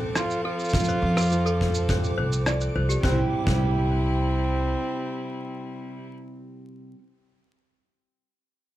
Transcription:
Already playing: F3 C4 F4 A4 D6
0.15 F4 C6, cross-stick, cabasa
0.30 cabasa
0.44 F4 A4
0.59 cabasa
0.64 cabasa
0.69 cabasa
0.73 F2 F3, kick, cabasa
0.79 cabasa
0.84 cabasa
0.88 C5, cabasa
1.02 F2 F4
1.17 C6, cross-stick, cabasa
1.20 cabasa
1.22 cabasa
1.25 cabasa
1.27 cabasa
1.29 C4, cabasa
1.32 F4 A4, cabasa
1.46 A4, cabasa
1.59 C4, kick
1.74 cabasa
1.89 C4 C5, kick, cabasa
2.04 cabasa
2.18 C2 C5
2.32 cabasa
2.46 D5, cross-stick, cabasa
2.61 cabasa
2.75 C2 F4 C5
2.89 G4, cabasa
3.00 C2 C3 G3 E4 C5, kick
3.04 G3 C4
3.11 E4 G4
3.44 C2 C3 C5, kick
3.48 G3 C4
3.55 E4 G4

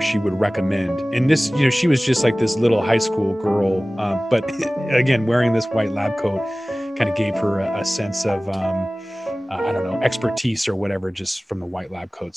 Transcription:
Already playing: A2 G#3 C#4 E4 E5
0.55 C#4 C#5
0.88 C#4 C#5
1.21 A2 G#3 C#4
1.53 B3 B4
2.16 E3 G3 A3 D4 A4
2.68 B3 B4
2.81 A3 A4
3.46 A2 G3 C#4 G4
4.11 E4 E5
4.43 C#4 C#5
4.62 D4 D5
4.76 D3 F#3 C#5
5.39 E4 E5
5.71 C#4 C#5
6.04 D4 D5
6.36 E4 E5
6.68 C#4 C#5
7.00 D4 D5
7.33 F#3 A#3 E4 E5
7.65 E4 E5
8.29 G4 G5
8.62 E4 E5
9.26 C#4 C#5
9.58 A#3 A#4
9.78 C#4 C#5
9.91 B2 A3 D4 E4 E5
10.23 E4 E5

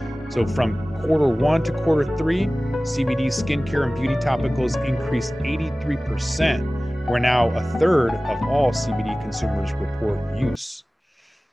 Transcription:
Already playing: G#1 C#3 G#3 B3 C#4 D4 F4 G#4 C#5
0.39 F#1 E3 F#3 G#3 A3 C#4 E4 F#4
1.40 A1 B4
1.66 C5
1.74 C#5
2.06 G#1 A4
2.38 A1 C#3 A3 B3 C#4 G#4 B4
2.74 B4
3.07 C#5
3.37 F#1 C#3 E3 F#3 G#3 A#3 E4 F#4 A#4 E5
3.75 A#4
4.06 A#1 D5
4.38 B1 C#3 D3 A3 B3 A4 B4 D5
4.74 C#5
4.98 G#4
5.06 A4
5.40 D2
6.07 C2
6.39 C#2 F#3 G#3 B3 C#4 F#4 G#4 B4 C#5
7.08 F#5
7.24 E5
7.41 E2
7.73 F#3 G#3 B3 F#5
8.08 G#1 G#5
8.25 A5
8.40 A1 C#3 G#3 B3 C#4 E4 G#4 B4 B5
8.75 E5
8.92 F#5
9.08 G#5
9.34 F#5
9.42 C#2 E5
10.09 G1
10.41 G#1 D3 F3 B3 C#4 D4 B4

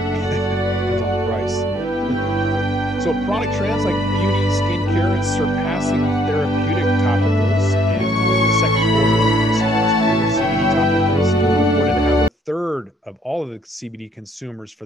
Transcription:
Already playing: F#1 F#2 A3 D4 A4 E5 F#5
0.21 F#4 A4 D5 F#5
0.62 B4
1.00 A3 A4 D5 F#5
1.39 D5
1.77 G1 G2 B3 E4 G4 B4 G5
2.18 C#4
2.56 B3 D4 B4
2.96 C#4
3.33 A3 D4 B4 D5 A5
3.73 B5
4.11 G3 B4 D5
4.51 A3
4.88 G1 G2 B3 E4 B4 G5
5.29 D4
5.66 G4 E5
6.03 F#5
6.42 B3 G4 B4 G5
6.80 B4
7.19 A3 B4 E5
7.61 G3
8.01 A1 A2 F#3 C#4 A4 C#5 C#6
8.42 E3
8.80 E4 C#5 B5
9.20 D4
9.59 C#4 C#5 F#5 A5
9.99 E5
10.37 G1 G2 E4 C#5 E5 G5
10.76 B4
11.14 F#1 F#2 A3 F#4 A4 D5 F#5
11.55 D4
11.94 D2 F#3 D4 A4

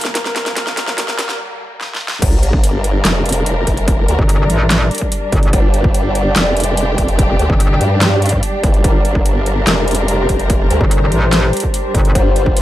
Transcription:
Already playing: G2 D3 A#3 G4 A#4 D5 A5, riser
0.01 snare, closed hi-hat
0.15 A#3 A#4, snare, closed hi-hat
0.25 snare
0.36 snare, closed hi-hat
0.46 snare, closed hi-hat
0.57 A#3 A#4, snare, closed hi-hat
0.67 snare
0.77 A#3 A#4, snare, closed hi-hat
0.88 snare
0.98 A#3 A#4, snare, closed hi-hat
1.08 snare
1.19 A#3 A#4, snare, closed hi-hat
1.29 snare
1.81 snare
1.95 snare
2.08 snare
2.22 G1 G3 D4 G4 A#4, kick, closed hi-hat, crash, sub drop
2.43 closed hi-hat
2.53 kick
2.60 D5, closed hi-hat
2.84 closed hi-hat
3.05 F1, snare, clap, closed hi-hat
3.26 closed hi-hat
3.29 closed hi-hat
3.32 closed hi-hat
3.46 closed hi-hat
3.67 F1, kick, closed hi-hat
3.77 closed hi-hat
3.88 kick, closed hi-hat
4.08 D2, closed hi-hat
4.19 G1, kick
4.29 closed hi-hat
4.50 A1, closed hi-hat
4.70 snare, clap, closed hi-hat
4.91 closed hi-hat
4.95 closed hi-hat
4.98 kick, closed hi-hat
5.12 closed hi-hat
5.32 G1, kick, closed hi-hat
5.43 closed hi-hat
5.53 G1 G4, kick, closed hi-hat
5.74 closed hi-hat
5.84 kick
5.94 closed hi-hat
6.15 closed hi-hat
6.36 F1, snare, clap, closed hi-hat
6.57 closed hi-hat
6.60 closed hi-hat
6.64 closed hi-hat
6.77 closed hi-hat
6.98 F1, kick, closed hi-hat
7.08 closed hi-hat
7.19 kick, closed hi-hat
7.39 D2, closed hi-hat
7.50 G1, kick
7.60 closed hi-hat
7.81 G2, closed hi-hat
8.01 snare, clap, closed hi-hat
8.22 closed hi-hat
8.26 closed hi-hat
8.29 kick, closed hi-hat
8.43 closed hi-hat
8.63 G1, kick, closed hi-hat
8.74 closed hi-hat
8.84 G1 A#4, kick, closed hi-hat
9.05 closed hi-hat
9.15 kick
9.22 C5, closed hi-hat
9.46 closed hi-hat
9.67 F1, snare, clap, closed hi-hat
9.88 closed hi-hat
9.91 closed hi-hat
9.95 closed hi-hat
10.08 closed hi-hat
10.29 F1, kick, closed hi-hat
10.39 closed hi-hat
10.50 kick, closed hi-hat
10.70 D2, closed hi-hat
10.81 G1, kick
10.91 closed hi-hat
11.12 A1, closed hi-hat
11.33 snare, clap, closed hi-hat
11.53 closed hi-hat
11.57 closed hi-hat
11.60 kick, closed hi-hat
11.74 closed hi-hat
11.94 G1, kick, closed hi-hat
12.05 closed hi-hat
12.15 G1 F4, kick, closed hi-hat
12.36 closed hi-hat
12.46 kick
12.57 closed hi-hat

